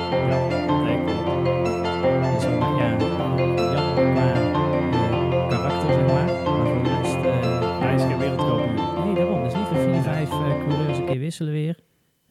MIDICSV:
0, 0, Header, 1, 6, 480
1, 0, Start_track
1, 0, Key_signature, -1, "major"
1, 0, Tempo, 384615
1, 1108, Time_signature, 5, 2, 24, 8
1, 13894, End_track
2, 0, Start_track
2, 0, Title_t, "Violin"
2, 0, Program_c, 0, 40
2, 392, Note_on_c, 0, 81, 74
2, 571, Note_off_c, 0, 81, 0
2, 628, Note_on_c, 0, 77, 74
2, 808, Note_off_c, 0, 77, 0
2, 1348, Note_on_c, 0, 81, 75
2, 1528, Note_off_c, 0, 81, 0
2, 2066, Note_on_c, 0, 88, 75
2, 2247, Note_off_c, 0, 88, 0
2, 2306, Note_on_c, 0, 77, 70
2, 2487, Note_off_c, 0, 77, 0
2, 2784, Note_on_c, 0, 81, 75
2, 2966, Note_off_c, 0, 81, 0
2, 3014, Note_on_c, 0, 77, 69
2, 3199, Note_off_c, 0, 77, 0
2, 3739, Note_on_c, 0, 81, 77
2, 3922, Note_off_c, 0, 81, 0
2, 4460, Note_on_c, 0, 88, 80
2, 4643, Note_off_c, 0, 88, 0
2, 4702, Note_on_c, 0, 77, 70
2, 4884, Note_off_c, 0, 77, 0
2, 5187, Note_on_c, 0, 81, 75
2, 5367, Note_off_c, 0, 81, 0
2, 5426, Note_on_c, 0, 77, 73
2, 5607, Note_off_c, 0, 77, 0
2, 6149, Note_on_c, 0, 81, 73
2, 6328, Note_off_c, 0, 81, 0
2, 6870, Note_on_c, 0, 88, 72
2, 7049, Note_off_c, 0, 88, 0
2, 7106, Note_on_c, 0, 77, 68
2, 7287, Note_off_c, 0, 77, 0
2, 7588, Note_on_c, 0, 81, 74
2, 7768, Note_off_c, 0, 81, 0
2, 7832, Note_on_c, 0, 77, 74
2, 8011, Note_off_c, 0, 77, 0
2, 8553, Note_on_c, 0, 81, 68
2, 8731, Note_off_c, 0, 81, 0
2, 9271, Note_on_c, 0, 88, 68
2, 9450, Note_off_c, 0, 88, 0
2, 9509, Note_on_c, 0, 77, 65
2, 9689, Note_off_c, 0, 77, 0
2, 9994, Note_on_c, 0, 81, 64
2, 10172, Note_off_c, 0, 81, 0
2, 10232, Note_on_c, 0, 77, 66
2, 10411, Note_off_c, 0, 77, 0
2, 10949, Note_on_c, 0, 81, 62
2, 11129, Note_off_c, 0, 81, 0
2, 11918, Note_on_c, 0, 77, 58
2, 12094, Note_off_c, 0, 77, 0
2, 12399, Note_on_c, 0, 81, 59
2, 12575, Note_off_c, 0, 81, 0
2, 12638, Note_on_c, 0, 77, 58
2, 12814, Note_off_c, 0, 77, 0
2, 13356, Note_on_c, 0, 81, 60
2, 13533, Note_off_c, 0, 81, 0
2, 13894, End_track
3, 0, Start_track
3, 0, Title_t, "Marimba"
3, 0, Program_c, 1, 12
3, 0, Note_on_c, 1, 69, 68
3, 152, Note_on_c, 1, 72, 94
3, 218, Note_off_c, 1, 69, 0
3, 386, Note_on_c, 1, 76, 68
3, 461, Note_off_c, 1, 72, 0
3, 630, Note_on_c, 1, 72, 70
3, 699, Note_off_c, 1, 76, 0
3, 856, Note_on_c, 1, 81, 89
3, 941, Note_off_c, 1, 72, 0
3, 1104, Note_on_c, 1, 74, 89
3, 1176, Note_off_c, 1, 81, 0
3, 1342, Note_on_c, 1, 69, 74
3, 1419, Note_off_c, 1, 74, 0
3, 1580, Note_on_c, 1, 74, 74
3, 1658, Note_off_c, 1, 69, 0
3, 1816, Note_on_c, 1, 72, 87
3, 1897, Note_off_c, 1, 74, 0
3, 2057, Note_on_c, 1, 77, 73
3, 2136, Note_off_c, 1, 72, 0
3, 2299, Note_on_c, 1, 69, 68
3, 2376, Note_off_c, 1, 77, 0
3, 2536, Note_on_c, 1, 72, 96
3, 2617, Note_off_c, 1, 69, 0
3, 2772, Note_on_c, 1, 76, 74
3, 2856, Note_off_c, 1, 72, 0
3, 3016, Note_on_c, 1, 72, 73
3, 3095, Note_off_c, 1, 76, 0
3, 3261, Note_on_c, 1, 81, 90
3, 3336, Note_off_c, 1, 72, 0
3, 3499, Note_on_c, 1, 74, 93
3, 3578, Note_off_c, 1, 81, 0
3, 3748, Note_on_c, 1, 69, 69
3, 3817, Note_off_c, 1, 74, 0
3, 3980, Note_on_c, 1, 74, 72
3, 4060, Note_off_c, 1, 69, 0
3, 4220, Note_on_c, 1, 72, 93
3, 4297, Note_off_c, 1, 74, 0
3, 4465, Note_on_c, 1, 77, 76
3, 4537, Note_off_c, 1, 72, 0
3, 4708, Note_on_c, 1, 69, 70
3, 4779, Note_off_c, 1, 77, 0
3, 4950, Note_on_c, 1, 72, 93
3, 5020, Note_off_c, 1, 69, 0
3, 5195, Note_on_c, 1, 76, 74
3, 5261, Note_off_c, 1, 72, 0
3, 5430, Note_on_c, 1, 72, 70
3, 5503, Note_off_c, 1, 76, 0
3, 5677, Note_on_c, 1, 81, 92
3, 5741, Note_off_c, 1, 72, 0
3, 5904, Note_on_c, 1, 74, 87
3, 5983, Note_off_c, 1, 81, 0
3, 6148, Note_on_c, 1, 69, 70
3, 6219, Note_off_c, 1, 74, 0
3, 6397, Note_on_c, 1, 74, 73
3, 6460, Note_off_c, 1, 69, 0
3, 6638, Note_on_c, 1, 72, 88
3, 6703, Note_off_c, 1, 74, 0
3, 6877, Note_on_c, 1, 77, 69
3, 6944, Note_off_c, 1, 72, 0
3, 7111, Note_on_c, 1, 69, 65
3, 7183, Note_off_c, 1, 77, 0
3, 7351, Note_on_c, 1, 72, 93
3, 7421, Note_off_c, 1, 69, 0
3, 7593, Note_on_c, 1, 76, 70
3, 7661, Note_off_c, 1, 72, 0
3, 7830, Note_on_c, 1, 72, 65
3, 7902, Note_off_c, 1, 76, 0
3, 8067, Note_on_c, 1, 81, 84
3, 8141, Note_off_c, 1, 72, 0
3, 8307, Note_on_c, 1, 74, 87
3, 8380, Note_off_c, 1, 81, 0
3, 8546, Note_on_c, 1, 69, 68
3, 8620, Note_off_c, 1, 74, 0
3, 8790, Note_on_c, 1, 74, 72
3, 8859, Note_off_c, 1, 69, 0
3, 9029, Note_on_c, 1, 72, 90
3, 9101, Note_off_c, 1, 74, 0
3, 9264, Note_on_c, 1, 77, 65
3, 9340, Note_off_c, 1, 72, 0
3, 9504, Note_on_c, 1, 69, 64
3, 9579, Note_off_c, 1, 77, 0
3, 9752, Note_on_c, 1, 72, 82
3, 9819, Note_off_c, 1, 69, 0
3, 9986, Note_on_c, 1, 76, 67
3, 10061, Note_off_c, 1, 72, 0
3, 10227, Note_on_c, 1, 72, 67
3, 10299, Note_off_c, 1, 76, 0
3, 10469, Note_on_c, 1, 81, 77
3, 10540, Note_off_c, 1, 72, 0
3, 10723, Note_on_c, 1, 74, 75
3, 10780, Note_off_c, 1, 81, 0
3, 10958, Note_on_c, 1, 69, 60
3, 11025, Note_off_c, 1, 74, 0
3, 11188, Note_on_c, 1, 74, 64
3, 11263, Note_off_c, 1, 69, 0
3, 11434, Note_on_c, 1, 72, 81
3, 11500, Note_off_c, 1, 74, 0
3, 11672, Note_on_c, 1, 77, 64
3, 11742, Note_off_c, 1, 72, 0
3, 11912, Note_on_c, 1, 69, 59
3, 11982, Note_off_c, 1, 77, 0
3, 12155, Note_on_c, 1, 72, 75
3, 12222, Note_off_c, 1, 69, 0
3, 12390, Note_on_c, 1, 76, 57
3, 12463, Note_off_c, 1, 72, 0
3, 12701, Note_off_c, 1, 76, 0
3, 12866, Note_on_c, 1, 81, 73
3, 13108, Note_on_c, 1, 74, 75
3, 13179, Note_off_c, 1, 81, 0
3, 13355, Note_on_c, 1, 69, 54
3, 13420, Note_off_c, 1, 74, 0
3, 13586, Note_on_c, 1, 74, 57
3, 13662, Note_off_c, 1, 69, 0
3, 13823, Note_on_c, 1, 72, 75
3, 13894, Note_off_c, 1, 72, 0
3, 13894, Note_off_c, 1, 74, 0
3, 13894, End_track
4, 0, Start_track
4, 0, Title_t, "Clean electric guitar"
4, 0, Program_c, 2, 27
4, 0, Note_on_c, 2, 69, 69
4, 146, Note_on_c, 2, 60, 89
4, 221, Note_off_c, 2, 69, 0
4, 459, Note_off_c, 2, 60, 0
4, 624, Note_on_c, 2, 62, 72
4, 863, Note_on_c, 2, 72, 89
4, 939, Note_off_c, 2, 62, 0
4, 1102, Note_on_c, 2, 60, 73
4, 1178, Note_off_c, 2, 72, 0
4, 1343, Note_on_c, 2, 69, 71
4, 1418, Note_off_c, 2, 60, 0
4, 1582, Note_on_c, 2, 65, 84
4, 1658, Note_off_c, 2, 69, 0
4, 1807, Note_off_c, 2, 65, 0
4, 1822, Note_on_c, 2, 65, 91
4, 2138, Note_off_c, 2, 65, 0
4, 2304, Note_on_c, 2, 69, 73
4, 2550, Note_on_c, 2, 60, 85
4, 2619, Note_off_c, 2, 69, 0
4, 2861, Note_off_c, 2, 60, 0
4, 3028, Note_on_c, 2, 62, 74
4, 3268, Note_on_c, 2, 72, 95
4, 3340, Note_off_c, 2, 62, 0
4, 3508, Note_on_c, 2, 60, 74
4, 3580, Note_off_c, 2, 72, 0
4, 3756, Note_on_c, 2, 69, 75
4, 3820, Note_off_c, 2, 60, 0
4, 3995, Note_on_c, 2, 65, 91
4, 4063, Note_off_c, 2, 69, 0
4, 4217, Note_off_c, 2, 65, 0
4, 4232, Note_on_c, 2, 65, 91
4, 4542, Note_off_c, 2, 65, 0
4, 4714, Note_on_c, 2, 69, 73
4, 4957, Note_on_c, 2, 60, 94
4, 5022, Note_off_c, 2, 69, 0
4, 5263, Note_off_c, 2, 60, 0
4, 5429, Note_on_c, 2, 62, 79
4, 5672, Note_on_c, 2, 72, 94
4, 5741, Note_off_c, 2, 62, 0
4, 5911, Note_on_c, 2, 60, 72
4, 5982, Note_off_c, 2, 72, 0
4, 6149, Note_on_c, 2, 69, 71
4, 6221, Note_off_c, 2, 60, 0
4, 6395, Note_on_c, 2, 65, 90
4, 6460, Note_off_c, 2, 69, 0
4, 6620, Note_off_c, 2, 65, 0
4, 6635, Note_on_c, 2, 65, 86
4, 6943, Note_off_c, 2, 65, 0
4, 7111, Note_on_c, 2, 69, 72
4, 7345, Note_on_c, 2, 60, 84
4, 7421, Note_off_c, 2, 69, 0
4, 7659, Note_off_c, 2, 60, 0
4, 8064, Note_on_c, 2, 72, 90
4, 8311, Note_on_c, 2, 60, 74
4, 8379, Note_off_c, 2, 72, 0
4, 8552, Note_on_c, 2, 69, 70
4, 8621, Note_off_c, 2, 60, 0
4, 8794, Note_on_c, 2, 65, 87
4, 8862, Note_off_c, 2, 69, 0
4, 9012, Note_off_c, 2, 65, 0
4, 9027, Note_on_c, 2, 65, 77
4, 9340, Note_off_c, 2, 65, 0
4, 9509, Note_on_c, 2, 69, 67
4, 9751, Note_on_c, 2, 60, 81
4, 9820, Note_off_c, 2, 69, 0
4, 10061, Note_off_c, 2, 60, 0
4, 10468, Note_on_c, 2, 72, 87
4, 10709, Note_on_c, 2, 60, 60
4, 10780, Note_off_c, 2, 72, 0
4, 10950, Note_on_c, 2, 69, 64
4, 11020, Note_off_c, 2, 60, 0
4, 11191, Note_on_c, 2, 65, 77
4, 11261, Note_off_c, 2, 69, 0
4, 11419, Note_off_c, 2, 65, 0
4, 11434, Note_on_c, 2, 65, 73
4, 11742, Note_off_c, 2, 65, 0
4, 11916, Note_on_c, 2, 69, 58
4, 12160, Note_on_c, 2, 60, 73
4, 12223, Note_off_c, 2, 69, 0
4, 12464, Note_off_c, 2, 60, 0
4, 12879, Note_on_c, 2, 72, 71
4, 13119, Note_on_c, 2, 60, 55
4, 13184, Note_off_c, 2, 72, 0
4, 13360, Note_on_c, 2, 69, 57
4, 13424, Note_off_c, 2, 60, 0
4, 13593, Note_on_c, 2, 65, 74
4, 13664, Note_off_c, 2, 69, 0
4, 13817, Note_off_c, 2, 65, 0
4, 13832, Note_on_c, 2, 65, 71
4, 13894, Note_off_c, 2, 65, 0
4, 13894, End_track
5, 0, Start_track
5, 0, Title_t, "Grand piano"
5, 0, Program_c, 3, 0
5, 155, Note_on_c, 3, 48, 85
5, 462, Note_off_c, 3, 48, 0
5, 861, Note_on_c, 3, 50, 85
5, 1177, Note_off_c, 3, 50, 0
5, 1346, Note_on_c, 3, 52, 66
5, 1587, Note_on_c, 3, 48, 71
5, 1659, Note_off_c, 3, 52, 0
5, 1900, Note_off_c, 3, 48, 0
5, 2065, Note_on_c, 3, 57, 68
5, 2379, Note_off_c, 3, 57, 0
5, 2544, Note_on_c, 3, 48, 86
5, 2859, Note_off_c, 3, 48, 0
5, 3267, Note_on_c, 3, 50, 82
5, 3580, Note_off_c, 3, 50, 0
5, 3748, Note_on_c, 3, 52, 67
5, 3988, Note_on_c, 3, 48, 72
5, 4060, Note_off_c, 3, 52, 0
5, 4300, Note_off_c, 3, 48, 0
5, 4472, Note_on_c, 3, 57, 72
5, 4782, Note_off_c, 3, 57, 0
5, 4958, Note_on_c, 3, 48, 86
5, 5264, Note_off_c, 3, 48, 0
5, 5671, Note_on_c, 3, 50, 87
5, 5981, Note_off_c, 3, 50, 0
5, 6152, Note_on_c, 3, 52, 68
5, 6397, Note_on_c, 3, 48, 70
5, 6462, Note_off_c, 3, 52, 0
5, 6703, Note_off_c, 3, 48, 0
5, 6872, Note_on_c, 3, 57, 66
5, 7181, Note_off_c, 3, 57, 0
5, 7348, Note_on_c, 3, 48, 80
5, 7660, Note_off_c, 3, 48, 0
5, 8070, Note_on_c, 3, 50, 84
5, 8381, Note_off_c, 3, 50, 0
5, 8552, Note_on_c, 3, 52, 65
5, 8788, Note_on_c, 3, 48, 65
5, 8862, Note_off_c, 3, 52, 0
5, 9100, Note_off_c, 3, 48, 0
5, 9274, Note_on_c, 3, 57, 66
5, 9582, Note_off_c, 3, 57, 0
5, 9751, Note_on_c, 3, 48, 80
5, 10061, Note_off_c, 3, 48, 0
5, 10468, Note_on_c, 3, 50, 80
5, 10780, Note_off_c, 3, 50, 0
5, 10950, Note_on_c, 3, 52, 57
5, 11261, Note_off_c, 3, 52, 0
5, 11674, Note_on_c, 3, 57, 58
5, 11982, Note_off_c, 3, 57, 0
5, 12156, Note_on_c, 3, 48, 71
5, 12463, Note_off_c, 3, 48, 0
5, 12876, Note_on_c, 3, 50, 69
5, 13183, Note_off_c, 3, 50, 0
5, 13358, Note_on_c, 3, 52, 55
5, 13664, Note_off_c, 3, 52, 0
5, 13894, End_track
6, 0, Start_track
6, 0, Title_t, "Cello"
6, 0, Program_c, 4, 42
6, 0, Note_on_c, 4, 41, 73
6, 13894, Note_off_c, 4, 41, 0
6, 13894, End_track
0, 0, End_of_file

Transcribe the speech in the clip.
Nee, klopt. Dus wel maar- ja, jammer qua eh, karakter, zeg maar. Maar voor de rest... eh, ja, hij is geen wereldkampioen. Nee, daarom. Dus liever vier, Ja. vijf eh, coureurs een keer wisselen weer.